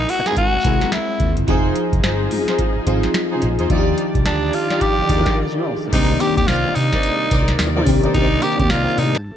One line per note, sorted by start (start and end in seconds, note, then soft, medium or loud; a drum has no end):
0.00 0.64 G#3 medium
0.00 0.65 C4 medium
0.00 0.11 D#4 medium
0.00 0.65 E4 medium
0.00 1.50 A#4 medium
0.09 0.28 F#4 loud
0.09 open hi-hat medium
0.25 0.36 C4 medium
0.25 0.36 E4 medium
0.25 0.36 G#4 medium
0.25 0.37 G#4 medium
0.25 0.36 A#4 medium
0.25 snare medium
0.25 closed hi-hat medium
0.37 0.89 F#4 loud
0.37 kick medium
0.37 closed hi-hat medium
0.54 muted fingered electric bass stroke soft
0.64 0.79 C2 medium
0.64 1.24 G#3 medium
0.64 0.81 C4 medium
0.64 1.24 C4 medium
0.64 0.81 E4 medium
0.64 1.25 E4 medium
0.64 0.81 G#4 medium
0.64 1.25 G#4 medium
0.64 0.81 A#4 loud
0.64 kick medium
0.64 closed hi-hat medium
0.81 snare medium
0.81 closed hi-hat medium
0.92 1.34 E4 medium
0.92 snare loud
0.92 closed hi-hat medium
1.20 1.34 D#2 loud
1.20 kick medium
1.20 closed hi-hat medium
1.37 1.46 F#1 loud
1.37 closed hi-hat medium
1.47 1.71 F1 loud
1.47 3.68 F3 medium
1.47 2.27 F3 medium
1.47 2.28 C4 medium
1.47 3.68 D#4 medium
1.47 1.74 D#4 loud
1.47 2.28 D#4 medium
1.47 1.74 F4 medium
1.47 3.68 G#4 medium
1.47 1.74 G#4 medium
1.47 2.28 G#4 loud
1.47 1.74 C5 loud
1.47 kick loud
1.47 closed hi-hat medium
1.76 closed hi-hat medium
1.93 2.02 F1 medium
1.93 kick medium
1.93 closed hi-hat medium
2.03 2.27 G1 medium
2.03 2.20 D#4 medium
2.03 2.20 F4 medium
2.03 2.20 G#4 medium
2.03 2.20 C5 medium
2.03 snare loud
2.03 closed hi-hat medium
2.31 open hi-hat medium
2.48 2.58 D#4 medium
2.48 2.58 F4 medium
2.48 2.59 G#4 medium
2.48 2.59 C5 medium
2.48 snare medium
2.48 closed hi-hat medium
2.59 kick medium
2.59 closed hi-hat medium
2.76 muted fingered electric bass stroke soft
2.86 3.01 G#1 medium
2.86 3.46 F3 medium
2.86 3.47 C4 medium
2.86 3.03 D#4 medium
2.86 3.47 D#4 medium
2.86 3.03 F4 medium
2.86 3.47 F4 loud
2.86 3.03 G#4 medium
2.86 3.03 C5 loud
2.86 kick loud
2.86 closed hi-hat medium
3.03 snare medium
3.03 closed hi-hat medium
3.14 snare loud
3.14 closed hi-hat medium
3.31 3.42 D#4 medium
3.31 3.42 F4 medium
3.31 3.42 G#4 medium
3.31 3.42 C5 medium
3.42 3.57 A#1 loud
3.42 closed hi-hat medium
3.59 3.68 E2 medium
3.59 3.68 D#4 medium
3.59 3.69 F4 medium
3.59 3.70 G#4 medium
3.59 3.70 C5 medium
3.59 closed hi-hat medium
3.70 3.93 D#2 loud
3.70 5.90 D#3 medium
3.70 4.50 F3 loud
3.70 4.50 D4 medium
3.70 3.96 D#4 loud
3.70 4.50 D#4 medium
3.70 3.96 F4 medium
3.70 5.90 F4 medium
3.70 3.79 F4 medium
3.70 3.96 G4 medium
3.70 5.90 G4 medium
3.70 3.96 D5 loud
3.70 5.90 D5 medium
3.70 kick loud
3.70 closed hi-hat medium
3.78 4.54 G4 loud
3.98 closed hi-hat medium
4.15 4.24 C2 medium
4.15 kick medium
4.15 closed hi-hat medium
4.25 4.49 D2 loud
4.25 4.56 D4 medium
4.25 4.42 D#4 medium
4.25 4.42 F4 medium
4.25 4.42 G4 medium
4.25 4.42 D5 medium
4.25 snare loud
4.25 closed hi-hat medium
4.53 4.83 F4 medium
4.53 open hi-hat medium
4.70 4.81 D#4 medium
4.70 4.81 F4 medium
4.70 4.81 G4 medium
4.70 4.81 D5 medium
4.70 snare medium
4.70 closed hi-hat medium
4.81 5.37 G4 loud
4.81 kick medium
4.81 closed hi-hat medium
4.99 muted fingered electric bass stroke soft
5.09 5.23 D#2 medium
5.09 5.69 F3 medium
5.09 5.69 D4 medium
5.09 5.25 D#4 medium
5.09 5.69 D#4 medium
5.09 5.25 F4 medium
5.09 5.25 G4 medium
5.09 5.18 G#4 medium
5.09 5.26 D5 medium
5.09 kick medium
5.09 closed hi-hat medium
5.17 5.73 A#4 medium
5.26 kick medium
5.26 snare medium
5.26 closed hi-hat medium
5.92 6.16 C2 loud
5.92 9.18 C3 medium
5.92 9.18 D#3 medium
5.92 6.14 D#3 medium
5.92 9.18 A#3 medium
5.92 6.14 A#3 medium
5.92 6.14 C4 medium
5.92 6.14 D4 medium
5.92 6.18 D#4 loud
5.92 6.22 D#4 loud
5.92 6.14 G4 medium
5.92 6.18 A#4 medium
5.92 6.19 C5 medium
5.92 9.18 D5 medium
5.92 6.19 D5 loud
5.92 kick loud
5.92 closed hi-hat medium
5.92 crash loud
5.92 tambourine medium
6.20 7.00 D#3 medium
6.20 7.00 A#3 medium
6.20 7.00 C4 medium
6.20 7.00 D4 medium
6.20 6.36 G4 loud
6.20 7.00 G4 medium
6.20 closed hi-hat medium
6.20 tambourine medium
6.37 6.46 D#2 medium
6.37 6.49 G4 loud
6.37 kick medium
6.37 closed hi-hat medium
6.47 6.62 C2 loud
6.47 6.64 D#4 medium
6.47 6.76 F4 loud
6.47 6.64 A#4 medium
6.47 6.64 C5 medium
6.47 6.65 D5 medium
6.47 snare loud
6.47 closed hi-hat medium
6.47 tambourine medium
6.75 6.90 C3 loud
6.75 7.59 D#4 medium
6.75 open hi-hat medium
6.75 tambourine medium
6.92 7.03 D#4 medium
6.92 7.03 A#4 medium
6.92 7.03 C5 medium
6.92 7.03 D5 medium
6.92 kick medium
6.92 snare medium
6.92 closed hi-hat medium
7.03 closed hi-hat medium
7.03 tambourine medium
7.31 7.54 C2 medium
7.31 7.48 D#4 medium
7.31 7.48 A#4 medium
7.31 7.48 C5 medium
7.31 7.48 D5 medium
7.31 kick loud
7.31 closed hi-hat loud
7.31 tambourine medium
7.48 snare medium
7.48 closed hi-hat medium
7.59 7.82 D#2 medium
7.59 snare loud
7.59 closed hi-hat medium
7.59 tambourine medium
7.76 7.86 D#4 medium
7.76 7.86 A#4 medium
7.76 7.87 C5 medium
7.76 7.87 D5 medium
7.86 8.01 C2 loud
7.86 8.08 D#3 loud
7.86 8.09 A#3 medium
7.86 8.09 C4 medium
7.86 8.09 D4 medium
7.86 8.09 G4 loud
7.86 kick loud
7.86 open hi-hat medium
8.03 8.13 D#4 medium
8.03 8.14 A#4 medium
8.03 8.14 C5 medium
8.03 8.14 D5 medium
8.03 closed hi-hat medium
8.14 8.38 C2 loud
8.14 8.36 D#3 medium
8.14 8.36 A#3 medium
8.14 8.36 C4 medium
8.14 8.37 D4 medium
8.14 8.44 D#4 loud
8.14 8.41 D#4 medium
8.14 8.37 G4 medium
8.14 8.41 A#4 medium
8.14 8.41 C5 medium
8.14 8.41 D5 loud
8.14 kick loud
8.14 closed hi-hat medium
8.14 tambourine medium
8.42 9.18 D#3 medium
8.42 9.18 A#3 medium
8.42 9.18 C4 medium
8.42 9.18 D4 medium
8.42 8.59 G4 loud
8.42 9.18 G4 medium
8.42 closed hi-hat medium
8.42 tambourine medium
8.59 8.68 D#2 medium
8.59 8.72 G4 loud
8.59 kick loud
8.59 closed hi-hat medium
8.70 8.84 C2 medium
8.70 8.87 D#4 medium
8.70 9.00 F4 loud
8.70 8.87 A#4 medium
8.70 8.87 C5 medium
8.70 8.87 D5 medium
8.70 snare loud
8.70 closed hi-hat medium
8.70 tambourine loud
8.98 9.12 C3 loud
8.98 9.18 D#4 loud
8.98 open hi-hat medium
8.98 tambourine medium
9.15 9.18 D#4 medium